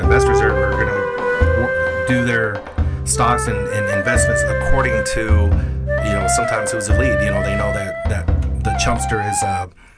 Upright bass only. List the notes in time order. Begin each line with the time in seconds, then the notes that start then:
0.03 C2
1.40 E2
2.78 C2
4.15 C2
5.29 E2
5.53 C2
6.90 C2
8.05 E2
8.28 C2